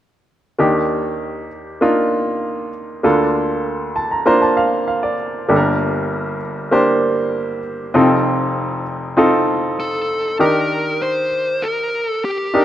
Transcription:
0.59 3.00 D#2 soft
0.59 3.00 D#3 soft
0.59 1.46 A#3 medium
0.59 1.46 D4 soft
0.59 1.47 D#4 soft
0.59 1.47 G4 medium
1.81 2.69 A#3 medium
1.81 2.69 D4 medium
1.81 2.69 D#4 soft
1.81 2.69 F4 medium
3.03 5.45 D2 medium
3.03 5.45 D3 soft
3.03 3.91 A#3 medium
3.03 3.91 D4 soft
3.03 3.92 F4 medium
3.03 3.92 A4 medium
3.96 4.10 A5 medium
4.11 4.25 A#5 soft
4.26 5.14 A#3 medium
4.26 5.14 D4 medium
4.26 5.14 F4 medium
4.26 5.14 C5 medium
4.26 4.41 A#5 medium
4.42 4.56 A5 medium
4.57 4.86 F5 medium
4.88 5.02 F5 soft
5.03 5.46 D5 medium
5.48 7.91 G1 medium
5.48 7.91 G2 soft
5.48 6.36 A#3 medium
5.48 6.36 D4 medium
5.48 6.37 G4 soft
5.48 5.56 A4 medium
5.56 6.40 A#4 medium
6.71 7.59 A#3 medium
6.71 7.59 D4 medium
6.71 7.59 G4 medium
6.71 7.60 C5 medium
7.94 10.36 F1 medium
7.94 10.36 F2 soft
7.94 8.82 C4 medium
7.94 8.82 D#4 medium
7.94 8.82 F4 medium
7.94 8.82 A4 medium
9.17 10.04 C4 medium
9.17 10.04 D#4 medium
9.17 10.05 F4 medium
9.17 10.05 A4 medium
9.80 10.36 A4 medium
10.39 11.28 D#3 soft
10.39 11.27 D4 soft
10.39 11.27 D#4 soft
10.39 11.27 G4 soft
10.39 11.27 A#4 medium
10.39 11.03 A#4 medium
11.02 11.65 C5 medium
11.63 12.08 A#4 medium
12.08 12.24 A4 medium
12.25 12.65 G4 medium
12.54 12.65 D4 medium
12.54 12.65 D#4 medium
12.54 12.65 G4 medium
12.54 12.65 A#4 medium

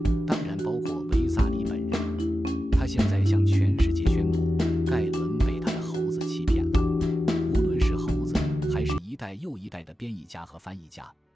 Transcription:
0.00 1.34 E3 medium
0.00 1.34 D4 medium
0.00 1.35 F#4 medium
0.00 1.35 G4 medium
0.05 0.98 E3 medium
0.05 0.52 D4 medium
0.05 kick medium
0.05 closed hi-hat medium
0.32 snare loud
0.32 closed hi-hat medium
0.59 0.82 F#4 medium
0.59 closed hi-hat medium
0.86 1.09 D4 medium
0.86 closed hi-hat medium
1.12 1.35 E2 medium
1.12 1.36 E4 medium
1.12 kick medium
1.12 closed hi-hat medium
1.38 1.62 E2 medium
1.38 4.02 A3 medium
1.38 1.86 C#4 medium
1.38 4.03 C#4 medium
1.38 4.04 G4 medium
1.38 kick loud
1.38 closed hi-hat medium
1.65 2.58 E2 medium
1.65 closed hi-hat soft
1.92 2.16 D4 medium
1.92 snare loud
1.92 closed hi-hat medium
2.19 2.42 E4 medium
2.19 closed hi-hat medium
2.45 2.69 C#4 medium
2.45 closed hi-hat medium
2.72 2.96 E2 medium
2.72 3.20 C#4 medium
2.72 kick medium
2.72 closed hi-hat soft
2.98 3.68 G2 loud
2.98 snare loud
2.98 closed hi-hat medium
3.26 3.50 E4 medium
3.26 closed hi-hat soft
3.53 3.76 C#4 medium
3.53 closed hi-hat medium
3.79 4.03 E2 medium
3.79 4.03 E4 medium
3.79 kick medium
3.79 closed hi-hat soft
4.05 5.00 E2 medium
4.05 6.70 E3 medium
4.05 4.54 D4 medium
4.05 6.70 D4 medium
4.05 6.71 F#4 medium
4.05 6.71 G4 medium
4.05 kick loud
4.05 closed hi-hat medium
4.33 closed hi-hat soft
4.59 4.83 E4 medium
4.59 snare medium
4.59 closed hi-hat medium
4.86 5.11 F#4 medium
4.86 closed hi-hat medium
5.13 5.37 D4 medium
5.13 closed hi-hat medium
5.40 6.34 E3 loud
5.40 5.88 D4 medium
5.40 kick medium
5.40 snare soft
5.40 closed hi-hat medium
5.67 snare loud
5.67 closed hi-hat medium
5.94 6.18 F#4 medium
5.94 closed hi-hat medium
6.21 6.45 D4 medium
6.21 closed hi-hat medium
6.48 6.71 E2 medium
6.48 6.72 E4 medium
6.48 kick medium
6.48 closed hi-hat medium
6.73 6.98 E2 medium
6.73 8.98 E3 medium
6.73 8.98 D4 medium
6.73 7.22 D4 medium
6.73 8.98 F#4 medium
6.73 8.98 G4 medium
6.73 kick loud
6.73 closed hi-hat medium
7.00 7.94 E2 medium
7.00 snare soft
7.00 closed hi-hat medium
7.28 7.52 E4 medium
7.28 snare loud
7.28 closed hi-hat medium
7.55 7.79 F#4 medium
7.55 kick medium
7.55 closed hi-hat medium
7.81 8.06 D4 medium
7.81 kick loud
7.81 closed hi-hat medium
8.08 8.31 B1 medium
8.08 8.57 D4 medium
8.08 closed hi-hat medium
8.35 8.98 D2 medium
8.35 snare loud
8.35 closed hi-hat medium
8.62 8.86 F#4 medium
8.62 closed hi-hat medium
8.89 8.98 D4 medium
8.89 closed hi-hat medium

